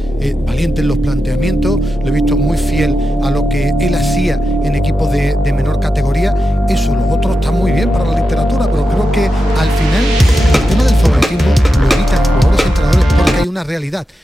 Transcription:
Already playing: D1 D4 C5 F5
2.02 D5
4.75 G1 A#3 G4
7.47 A4, riser
10.20 D2 D4 C5 F5, kick, closed hi-hat, crash, impact
10.29 cross-stick, closed hi-hat
10.37 kick, closed hi-hat
10.46 cross-stick
10.54 F1, snare, closed hi-hat
10.71 A1, closed hi-hat
10.80 cross-stick, closed hi-hat
10.88 closed hi-hat
11.05 D2, kick, closed hi-hat
11.22 snare, closed hi-hat
11.39 D2, closed hi-hat
11.57 kick, closed hi-hat
11.65 cross-stick, snare, closed hi-hat
11.74 D#1, kick, closed hi-hat
11.82 cross-stick
11.91 snare, closed hi-hat
12.08 closed hi-hat
12.16 cross-stick, closed hi-hat
12.25 closed hi-hat
12.42 kick, closed hi-hat
12.59 snare, closed hi-hat
12.67 kick
12.76 closed hi-hat
12.93 D2, kick, closed hi-hat
13.01 cross-stick, closed hi-hat
13.10 kick, closed hi-hat
13.19 cross-stick
13.27 F1, snare, closed hi-hat

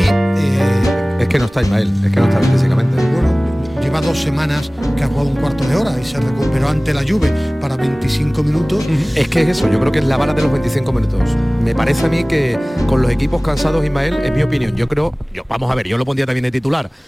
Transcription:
0.03 G2, brush sweep, snare
0.08 F4 A#4 D5 F5
0.55 G4 C#5
0.60 D4 A#4 D5
0.83 F2 G4 A#4, snare, hi-hat pedal
0.87 D4 D5
1.38 muted upright bass stroke, snare
1.62 G2, brush sweep, snare
2.16 A#2 E3 G3 D4
2.42 C3, snare, hi-hat pedal
2.97 A3 F#4, snare
3.21 D2 E3 F#3 A3 B3 E4, brush sweep
3.77 F#3 D4
4.02 C#4, snare, hi-hat pedal
4.06 E3
4.56 snare
4.78 A3 A#3 B3, brush sweep, snare
4.83 A1 D3 B3 C#4
5.36 E3 C#4
5.61 D3 B3, snare, hi-hat pedal
6.16 A#1 C#3 A3
6.41 A1 D#3 G3 C4 D#4, brush sweep, snare
7.21 D#2 G3 D#4, snare, hi-hat pedal
7.79 A#3 F#4
8.01 G#1, brush sweep
8.54 D#3 F#3 A#3 C4
8.79 snare, hi-hat pedal
9.07 A#1
9.33 F#1 F#4
9.37 A#3
9.57 G1 G3 A#3 A4, brush sweep, snare
9.62 G3 C4 E4
10.17 F3 D4
10.39 C4, snare, hi-hat pedal
10.45 F3
10.65 A1
10.91 G#1
11.18 A#1 A#3, brush sweep
11.22 D3
11.75 E3 C4
11.97 G3 E4, snare, hi-hat pedal
12.51 F3 D4, muted upright bass stroke
12.75 F#1 E3 F#3 A3, brush sweep, snare
12.80 E3 C4
13.56 D4, snare, hi-hat pedal
13.61 F#3
14.11 F#3 D#4
14.36 B1, brush sweep

